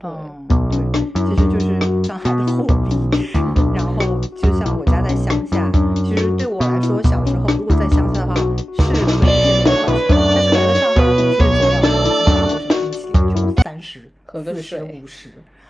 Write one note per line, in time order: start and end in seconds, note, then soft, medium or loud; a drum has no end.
0.50 1.01 B1 medium
0.50 0.63 B3 medium
0.50 kick medium
0.50 closed hi-hat medium
0.72 0.85 C#4 medium
0.72 closed hi-hat soft
0.94 1.07 D4 medium
0.94 cross-stick medium
0.94 closed hi-hat medium
1.15 1.33 F#2 medium
1.15 1.28 E4 medium
1.15 closed hi-hat medium
1.37 2.05 F#2 medium
1.37 1.62 D4 medium
1.37 kick medium
1.37 closed hi-hat medium
1.59 closed hi-hat soft
1.81 2.06 F#4 medium
1.81 cross-stick medium
1.81 closed hi-hat medium
2.04 closed hi-hat medium
2.25 2.59 B2 medium
2.25 2.38 F#4 medium
2.25 closed hi-hat medium
2.47 2.60 E4 medium
2.47 closed hi-hat soft
2.69 3.19 B1 medium
2.69 2.81 B3 medium
2.69 kick medium
2.69 closed hi-hat medium
2.91 3.04 C#4 medium
2.91 closed hi-hat soft
3.12 3.25 D4 medium
3.12 cross-stick medium
3.12 closed hi-hat medium
3.34 3.52 D2 medium
3.34 3.47 E4 medium
3.34 kick medium
3.34 closed hi-hat soft
3.56 4.23 B1 medium
3.56 3.81 D4 medium
3.56 kick medium
3.56 closed hi-hat medium
3.79 closed hi-hat soft
4.00 4.24 F#4 medium
4.00 cross-stick medium
4.00 closed hi-hat medium
4.22 closed hi-hat soft
4.43 4.60 F#2 medium
4.43 4.56 F#4 medium
4.43 kick medium
4.43 closed hi-hat medium
4.65 4.74 B1 medium
4.65 4.78 E4 medium
4.65 closed hi-hat soft
4.87 5.37 B1 medium
4.87 5.00 B3 medium
4.87 kick medium
4.87 closed hi-hat medium
5.09 5.21 C#4 medium
5.09 closed hi-hat soft
5.30 5.44 D4 medium
5.30 cross-stick medium
5.30 closed hi-hat medium
5.52 5.69 F#2 medium
5.52 5.65 E4 medium
5.52 closed hi-hat medium
5.74 6.41 F#2 medium
5.74 5.99 D4 medium
5.74 kick medium
5.74 closed hi-hat medium
5.96 closed hi-hat soft
6.17 6.43 F#4 medium
6.17 cross-stick medium
6.17 closed hi-hat medium
6.39 closed hi-hat medium
6.60 6.94 B2 medium
6.60 6.74 F#4 medium
6.60 closed hi-hat medium
6.83 6.96 E4 medium
6.83 closed hi-hat soft
7.04 7.55 B1 medium
7.04 7.17 B3 medium
7.04 kick medium
7.04 closed hi-hat medium
7.26 7.39 C#4 medium
7.26 closed hi-hat soft
7.48 7.61 D4 medium
7.48 cross-stick medium
7.48 closed hi-hat medium
7.70 7.87 D2 medium
7.70 7.82 E4 medium
7.70 kick medium
7.70 closed hi-hat soft
7.91 8.59 B1 medium
7.91 8.16 D4 medium
7.91 kick medium
7.91 closed hi-hat medium
8.14 closed hi-hat soft
8.36 8.60 F#4 medium
8.36 cross-stick medium
8.36 closed hi-hat medium
8.58 closed hi-hat medium
8.79 8.99 C#2 medium
8.79 8.91 F#4 medium
8.79 kick medium
8.79 snare soft
8.94 snare medium
9.00 9.21 B1 medium
9.00 9.13 E4 medium
9.07 snare medium
9.22 9.73 B1 medium
9.22 9.35 B3 medium
9.22 9.65 D5 loud
9.22 kick medium
9.22 crash medium
9.44 9.57 C#4 medium
9.44 closed hi-hat medium
9.65 9.96 A3 medium
9.65 9.78 D4 medium
9.65 9.97 D4 medium
9.65 9.97 F#4 medium
9.65 9.88 C#5 medium
9.65 snare loud
9.65 closed hi-hat medium
9.87 9.96 B1 medium
9.87 10.00 E4 medium
9.87 10.13 B4 medium
9.87 closed hi-hat medium
10.09 10.77 F#2 medium
10.09 10.40 A3 medium
10.09 10.34 D4 medium
10.09 10.40 D4 soft
10.09 10.41 F#4 medium
10.09 10.57 D5 medium
10.09 kick medium
10.09 closed hi-hat medium
10.31 closed hi-hat soft
10.52 10.78 F#4 medium
10.52 11.00 C#5 medium
10.52 snare medium
10.52 closed hi-hat medium
10.75 snare soft
10.75 closed hi-hat medium
10.96 11.30 B2 medium
10.96 11.09 F#4 medium
10.96 11.42 B4 medium
10.96 kick medium
10.96 closed hi-hat medium
11.18 11.31 E4 medium
11.18 closed hi-hat medium
11.40 12.07 B1 medium
11.40 11.53 B3 medium
11.40 11.83 C#5 medium
11.40 kick medium
11.40 closed hi-hat medium
11.62 11.74 C#4 medium
11.62 snare soft
11.62 closed hi-hat medium
11.82 12.24 A3 medium
11.82 12.24 D4 medium
11.82 11.96 D4 medium
11.82 12.45 A4 medium
11.82 12.67 D5 medium
11.82 snare loud
11.82 closed hi-hat medium
12.05 12.18 E4 medium
12.05 closed hi-hat medium
12.25 12.44 F#2 medium
12.25 12.57 A3 medium
12.25 12.57 D4 medium
12.25 12.52 D4 medium
12.25 12.58 F#4 medium
12.25 kick medium
12.25 snare soft
12.25 closed hi-hat medium
12.49 closed hi-hat medium
12.70 12.96 F#4 medium
12.70 snare medium
12.70 closed hi-hat medium
12.92 closed hi-hat medium
13.14 13.48 F#2 medium
13.14 13.27 F#4 medium
13.14 kick medium
13.14 closed hi-hat medium
13.35 13.48 E4 medium
13.35 closed hi-hat medium
13.58 13.62 B1 medium
13.58 13.62 B3 medium
13.58 13.62 F#5 medium
13.58 kick medium
13.58 closed hi-hat medium